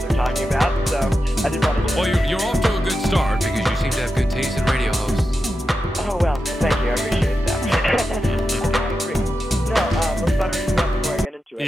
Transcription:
Already playing: D3 G3 A3 E5
0.00 shaker
0.09 E1 A3 B3 D4 G4 B4 D5, kick, djembe tone, djembe bass, shaker
0.25 E5, djembe slap
0.36 D5, open hi-hat, djembe tone, shaker
0.50 E1 A3 D4 G4, shaker
0.61 kick, cross-stick, clap, shaker
0.76 G4, djembe tone
0.86 kick, clap, open hi-hat, shaker
1.01 E1 G4, mid tom, djembe slap, djembe tone, shaker
1.12 B3, kick, shaker
1.27 open hi-hat
1.37 B1 E4, mid tom, open hi-hat, djembe tone, shaker
1.52 A3 D4 G4 B4, shaker
1.63 E5, kick, cross-stick, clap, djembe tone, shaker
1.77 B1 B4, djembe bass
1.88 D5, open hi-hat, shaker
2.03 E5, djembe tone, shaker
2.13 E1 G3 B3 D4 E4 F#4 E5, kick, djembe tone, djembe bass, shaker
2.28 djembe slap
2.39 E5, open hi-hat, shaker
2.53 E1 G3 D4 F#4, mid tom, djembe tone, shaker
2.64 G4, kick, cross-stick, clap, shaker
2.79 B3, djembe tone
2.90 D4 G5, open hi-hat, shaker
3.04 E1 G4, mid tom, djembe slap, shaker
3.15 D5 G5, kick, djembe tone, shaker
3.30 E4
3.40 B1 E5, open hi-hat, djembe tone, djembe bass, shaker
3.55 mid tom, shaker
3.66 kick, cross-stick, clap, shaker
3.80 E1, djembe slap, djembe tone
3.91 E4 D5, open hi-hat, shaker
4.06 G4, djembe tone, shaker
4.17 E1 G3 B3 D4 F#4, kick, djembe bass, shaker
4.31 E5, djembe slap
4.42 D5 E5, open hi-hat, djembe tone, shaker
4.57 E1 G3 D4 F#4, shaker
4.68 kick, cross-stick, clap, djembe tone, shaker
4.82 G4
4.93 kick, open hi-hat, shaker
5.07 E1 G4, mid tom, djembe slap, djembe tone, shaker
5.19 B3, kick, shaker
5.33 open hi-hat, djembe tone
5.44 B1, mid tom, open hi-hat, shaker
5.59 shaker
5.69 kick, cross-stick, clap, djembe tone, shaker
5.84 E1 G4, djembe bass
5.95 open hi-hat, djembe tone, shaker
6.10 shaker
6.20 E1 G3 A3 D4 E4 G4 A4, kick, djembe bass, shaker
6.35 djembe slap, djembe tone
6.46 D5, open hi-hat, shaker
6.60 E1 A3 D4 G4, mid tom, djembe tone, shaker
6.71 G4, kick, cross-stick, clap, shaker
6.86 B3
6.97 D4 E5, open hi-hat, djembe tone, shaker
7.11 E1 G4, mid tom, djembe slap, shaker
7.22 D5, kick, djembe tone, shaker
7.37 E4
7.47 B1 D5 E5, open hi-hat, djembe bass, shaker
7.62 mid tom, djembe tone, shaker
7.73 kick, cross-stick, clap, shaker
7.87 E1, djembe slap, djembe tone
7.98 E4 E5, open hi-hat, shaker
8.13 G4, shaker
8.23 E1 A3 B3 D4 G4 B4 D5, djembe tone, djembe bass, shaker
8.39 E5, djembe slap
8.49 D5, open hi-hat, djembe tone, shaker
8.64 E1 A3 D4 G4, cross-stick, shaker
8.75 cross-stick, clap, shaker
8.89 G4, djembe tone
9.00 open hi-hat, shaker
9.14 E1 G4, mid tom, djembe slap, djembe tone, shaker
9.25 B3, shaker
9.40 open hi-hat
9.51 B1, mid tom, open hi-hat, djembe tone, shaker
9.66 A3 D4 G4, shaker
9.76 A3 D4 B4 D5, cross-stick, snare, clap, djembe tone, shaker
9.91 E1 G4, snare, djembe bass
10.02 E5, open hi-hat, shaker
10.16 mid tom, djembe tone, shaker
10.27 E1 D3 G3 B3 D4 E4 F#4 D5, kick, djembe tone, high conga, djembe bass, low conga, shaker
10.41 djembe slap
10.53 D5, open hi-hat, muted conga, shaker
10.67 E1 G3 D4 F#4, mid tom, djembe tone, shaker
10.78 G4, kick, cross-stick, clap, shaker
10.93 B3, muted conga, djembe tone
11.04 D4 E5, open hi-hat, high conga, shaker
11.18 E1 G4, mid tom, djembe slap, shaker

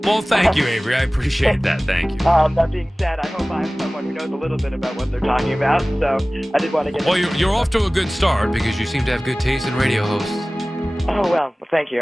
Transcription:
Already playing: F#3 B3 D4 G#4
0.03 snare, closed hi-hat
0.43 E2, closed hi-hat
0.59 snare, open hi-hat
0.83 closed hi-hat
0.99 kick, closed hi-hat
1.23 kick
1.39 C2, kick, closed hi-hat
1.64 snare
1.79 G1, closed hi-hat
2.03 G3 C4 E4 G4
2.19 C2, snare, closed hi-hat
2.60 G1
2.99 kick, closed hi-hat
3.23 snare
3.39 E2 G3 C4 E4 G4, snare, closed hi-hat
3.63 snare
3.79 snare, closed hi-hat
4.19 closed hi-hat
4.43 C2
4.59 kick, closed hi-hat
4.83 snare
4.99 G1, closed hi-hat
5.22 G3 C4 E4 A4
5.39 C2, snare, closed hi-hat
5.79 G1, snare, closed hi-hat
6.19 kick, closed hi-hat
6.43 closed hi-hat
6.59 snare, closed hi-hat
6.84 E2
6.99 snare, closed hi-hat
7.11 snare, closed hi-hat
7.23 snare, closed hi-hat
7.31 snare, closed hi-hat
7.39 G1, kick, closed hi-hat
7.63 kick
7.79 E2 E3 G#3 B3 G#4, kick, closed hi-hat
8.04 snare
8.20 D2, closed hi-hat
8.42 G#3 B3 E4 G#4
8.60 E2, snare, closed hi-hat
8.99 B1, kick, closed hi-hat
9.39 kick, closed hi-hat
9.64 snare
9.79 G#2 G#3 B3 E4 G#4, snare, closed hi-hat
10.04 snare
10.20 snare, closed hi-hat
10.60 closed hi-hat
10.83 E2
11.00 F#4, kick, closed hi-hat
11.24 snare

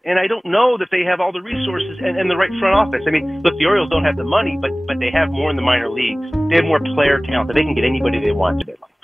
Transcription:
1.52 G#1 C4
1.77 G4
2.00 C4
2.24 G4
2.49 A#3
2.72 D#2 C#4
2.97 G#4
3.21 C#4
3.45 G#4
3.69 C4
3.93 F2 C#4
4.17 G#4
4.41 C#4
4.65 G#4
4.89 C4
5.13 F2 C#4
5.37 G#4
5.61 C#4
5.85 G#4
6.09 C4
6.33 G#2 D#4
6.57 G#4
6.81 C4
7.05 D#2 G4
7.29 C4
7.53 D#2 D#4
7.76 G#4
8.00 C#4
8.24 D#2 G#4
8.48 C#4

